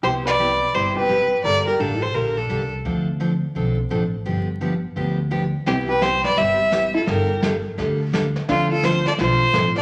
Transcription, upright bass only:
X:1
M:4/4
L:1/8
Q:"Swing" 1/4=170
K:C
V:1 name="Upright bass" clef=bass
C,,4 G,,,4 | G,,,2 A,,,2 _B,,,2 C,,2 | D,,4 B,,,2 A,,,2 | G,,,4 D,,4 |
C,,4 G,,,4 | G,,,4 D,,4 | D,,4 B,,,2 A,,,2 |]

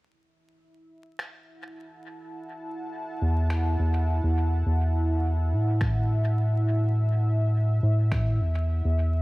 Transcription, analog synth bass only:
X:1
M:4/4
L:1/16
Q:"Swing 16ths" 1/4=104
K:Emix
V:1 name="Analog synth bass" clef=bass
z16 | z6 E,,4 E,,3 E,,3 | E,,6 A,,8- A,,2- | A,,6 A,,4 E,,3 E,,3 |]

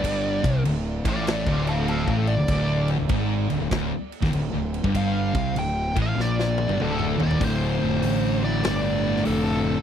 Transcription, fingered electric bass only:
X:1
M:4/4
L:1/16
Q:"Swing" 1/4=98
K:Dm
V:1 name="Fingered electric bass" clef=bass
G,,,2 C,,2 D,,,2 A,,,3 D,,,4 A,,,2 D,,, | D,,,3 D,,, ^G,,,2 D,,, D,,, D,,, z2 _E,,, D,,, D,,,2 =G,,,- | G,,,2 C,,2 D,,,2 A,,,2 B,,,3 G,,, D,,,2 _E,,,2 | D,,,2 F,,,2 A,,,4 G,,,4 F,,,4 |]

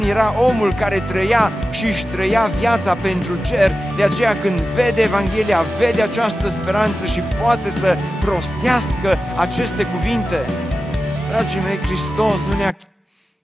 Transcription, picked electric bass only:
X:1
M:4/4
L:1/16
Q:1/4=132
K:Dmix
V:1 name="Picked electric bass" clef=bass
G,,,6 G,,,8 B,,, z | B,,,6 F,,4 A,,,2 B,,,2 D,,2 | D,,8 D,,6 E,,2- | E,,6 z2 E,,2 E,,4 E,,2 |
D,,8 D,,6 C,,2 | B,,,8 B,,,2 B,,,2 E,,2 D,,2 | D,,8 D,,6 E,,2 |]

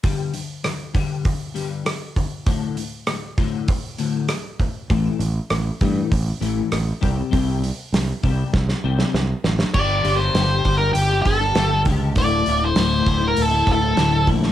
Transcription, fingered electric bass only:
X:1
M:4/4
L:1/8
Q:1/4=99
K:Gdor
V:1 name="Fingered electric bass" clef=bass
z8 | z8 | A,,, A,,, A,,, G,, A,,, A,,, A,,, C,, | C,,2 C,, C,, C,, C,, C,, A,,, |
G,,, G,,, G,,, G,,, G,,, G,,, G,,, ^C,, | D,,, D,,, D,,, D,,, D,,, D,,, D,,, B,,, |]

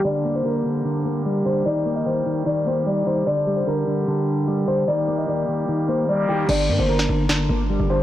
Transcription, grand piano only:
X:1
M:4/4
L:1/16
Q:1/4=149
K:Gm
V:1 name="Grand piano"
d3 c B8- B2 c2 | d3 e c4 d2 c2 d2 c2 | d3 c B8- B2 c2 | d3 e d6 c2 d2 G2 |
d3 c B8- B2 c2 |]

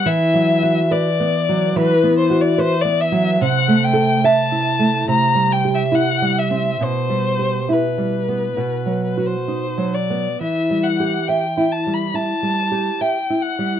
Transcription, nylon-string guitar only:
X:1
M:4/4
L:1/8
Q:1/4=70
K:Em
V:1 name="Nylon-string guitar"
(3E, F, F (3B B, F, (3E, B, F (3B B, F, | (3C, A, A (3e E A, (3C, G, G (3E G, C | (3B,, G, G (3E G, B, (3B,, F, F (3^D F, B, | (3E, G, G (3e E G, (3E G, G (3e E G, |]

